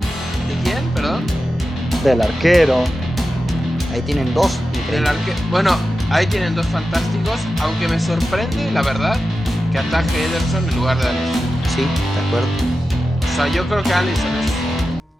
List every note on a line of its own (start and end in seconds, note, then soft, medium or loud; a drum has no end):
0.02 0.32 E1 medium
0.02 0.33 E2 medium
0.02 0.33 B2 medium
0.02 0.33 E3 loud
0.02 kick loud
0.02 crash medium
0.34 0.63 E1 medium
0.34 0.50 E2 medium
0.34 0.49 B2 medium
0.34 kick medium
0.50 0.65 E2 medium
0.50 0.66 B2 medium
0.65 0.95 E1 medium
0.65 0.94 E2 medium
0.65 0.95 B2 medium
0.65 kick loud
0.65 snare loud
0.65 ride bell medium
0.96 1.26 D2 medium
0.96 1.13 E2 medium
0.96 1.13 B2 medium
0.96 kick medium
1.14 1.28 E2 medium
1.14 1.28 B2 medium
1.28 1.58 E1 medium
1.28 1.57 E2 medium
1.28 1.58 B2 medium
1.28 kick loud
1.28 ride bell medium
1.60 1.89 E1 medium
1.60 1.75 E2 medium
1.60 1.75 B2 medium
1.60 kick medium
1.76 1.90 E2 medium
1.76 1.90 B2 medium
1.91 2.21 E1 medium
1.91 2.20 E2 medium
1.91 2.20 B2 medium
1.91 kick loud
1.91 snare loud
1.91 ride bell medium
2.21 2.52 E1 medium
2.21 2.36 E2 medium
2.21 2.37 B2 medium
2.21 2.37 E3 medium
2.21 kick medium
2.39 2.53 E2 medium
2.39 2.53 B2 medium
2.54 3.14 E1 medium
2.54 2.84 E2 medium
2.54 2.84 B2 medium
2.54 2.85 E3 medium
2.54 kick loud
2.54 ride bell medium
2.86 3.01 E2 medium
2.86 3.01 B2 medium
2.86 kick medium
3.02 3.17 E2 medium
3.02 3.17 B2 medium
3.17 3.47 B1 medium
3.17 3.46 E2 medium
3.17 3.46 B2 medium
3.17 kick loud
3.17 snare loud
3.17 ride bell medium
3.49 3.78 E2 medium
3.49 3.63 E2 medium
3.49 3.63 B2 medium
3.49 kick medium
3.64 3.78 E2 medium
3.64 3.79 B2 medium
3.80 4.09 E1 medium
3.80 4.08 E2 medium
3.80 4.09 B2 medium
3.80 kick loud
3.80 ride bell medium
4.12 4.41 E1 medium
4.12 4.26 E2 medium
4.12 4.25 B2 medium
4.12 kick medium
4.27 4.41 E2 medium
4.27 4.41 B2 medium
4.42 4.72 E1 medium
4.42 4.71 E2 medium
4.42 4.71 B2 medium
4.42 kick loud
4.42 snare loud
4.42 ride bell medium
4.73 5.03 E1 medium
4.73 4.88 E2 medium
4.73 4.88 B2 medium
4.73 4.88 E3 loud
4.73 kick medium
4.89 5.06 E2 medium
4.89 5.04 B2 medium
5.05 5.35 A1 medium
5.05 5.35 A2 medium
5.05 5.35 E3 loud
5.05 5.35 A3 medium
5.05 kick loud
5.05 ride bell medium
5.37 5.67 A1 medium
5.37 5.52 A2 medium
5.37 5.51 E3 medium
5.37 kick medium
5.53 5.66 A2 medium
5.53 5.67 E3 medium
5.67 5.98 A1 medium
5.67 5.97 A2 medium
5.67 5.97 E3 medium
5.67 kick loud
5.67 snare loud
5.67 ride bell medium
5.99 6.30 G1 medium
5.99 6.14 A2 medium
5.99 6.14 E3 medium
5.99 kick medium
6.15 6.29 A2 medium
6.15 6.29 E3 medium
6.30 6.61 A1 medium
6.30 6.59 A2 medium
6.30 6.59 E3 medium
6.30 kick loud
6.30 ride bell medium
6.61 6.92 A1 medium
6.61 6.77 A2 medium
6.61 6.77 E3 medium
6.61 kick medium
6.78 6.92 A2 medium
6.78 6.93 E3 medium
6.93 7.24 A1 medium
6.93 7.22 A2 medium
6.93 7.23 E3 medium
6.93 kick loud
6.93 snare loud
6.93 ride bell medium
7.25 7.55 A1 medium
7.25 7.39 A2 medium
7.25 7.40 E3 medium
7.25 7.40 A3 medium
7.25 kick medium
7.41 7.55 A2 medium
7.41 7.56 E3 medium
7.56 8.17 A1 medium
7.56 7.87 A2 medium
7.56 7.87 E3 medium
7.56 7.87 A3 medium
7.56 kick loud
7.56 ride bell medium
7.89 8.04 A2 medium
7.89 8.03 E3 medium
7.89 kick medium
8.04 8.20 A2 medium
8.04 8.20 E3 medium
8.20 8.50 E1 medium
8.20 8.49 A2 medium
8.20 8.49 E3 medium
8.20 kick loud
8.20 snare loud
8.20 ride bell medium
8.52 8.81 A2 medium
8.52 8.68 A2 medium
8.52 8.67 E3 medium
8.52 kick medium
8.68 8.82 A2 medium
8.68 8.83 E3 medium
8.83 9.12 A1 medium
8.83 9.12 A2 medium
8.83 9.12 E3 medium
8.83 kick loud
8.83 ride bell medium
9.14 9.44 A1 medium
9.14 9.29 A2 medium
9.14 9.29 E3 medium
9.14 kick medium
9.30 9.44 A2 medium
9.30 9.44 E3 medium
9.45 9.75 A1 medium
9.45 9.74 A2 medium
9.45 9.74 E3 medium
9.45 kick loud
9.45 snare medium
9.76 10.07 D2 medium
9.76 9.91 A2 medium
9.76 9.91 E3 medium
9.76 9.91 A3 medium
9.76 mid tom medium
9.93 10.09 A2 medium
9.93 10.08 E3 medium
9.93 floor tom medium
10.08 10.38 E1 medium
10.08 10.39 E2 medium
10.08 10.40 B2 medium
10.08 10.40 E3 loud
10.08 kick loud
10.08 crash loud
10.08 crash medium
10.40 10.69 E1 medium
10.40 10.66 E2 medium
10.40 10.66 B2 medium
10.40 kick loud
10.71 11.01 E1 medium
10.71 10.97 E2 medium
10.71 10.97 B2 medium
10.71 kick medium
10.71 crash medium
11.02 11.32 E2 loud
11.02 11.34 E3 loud
11.02 11.34 B3 loud
11.02 11.34 E4 loud
11.02 kick loud
11.33 11.64 E1 medium
11.33 11.59 E2 medium
11.33 11.60 B2 medium
11.33 snare loud
11.33 crash medium
11.65 11.95 E1 loud
11.65 11.96 E2 medium
11.65 11.97 B2 loud
11.65 11.97 E3 loud
11.65 kick loud
11.96 12.55 G1 medium
11.96 12.59 G2 loud
11.96 12.59 D3 medium
11.96 12.60 G3 loud
11.96 kick loud
11.96 crash medium
12.59 12.89 E1 medium
12.59 12.85 E2 medium
12.59 12.85 B2 medium
12.59 kick loud
12.59 crash medium
12.90 13.20 E1 medium
12.90 13.17 E2 medium
12.90 13.17 B2 medium
12.90 kick loud
13.22 13.52 E1 loud
13.22 13.53 E2 loud
13.22 13.54 B2 loud
13.22 13.54 E3 loud
13.22 kick loud
13.22 crash medium
13.53 13.83 E1 medium
13.53 13.79 E2 medium
13.53 13.79 B2 medium
13.53 kick medium
13.84 14.15 G1 medium
13.84 14.16 G2 loud
13.84 14.15 D3 medium
13.84 14.16 G3 loud
13.84 snare loud
13.84 crash medium
14.16 14.45 D2 loud
14.16 14.47 D3 medium
14.16 14.47 A3 loud
14.16 14.47 D4 loud
14.16 kick loud
14.47 14.77 E1 medium
14.47 14.79 E2 medium
14.47 14.79 B2 medium
14.47 14.79 E3 loud
14.47 kick loud
14.47 crash medium
14.79 15.00 E1 medium
14.79 15.00 E2 medium
14.79 15.00 B2 medium
14.79 kick loud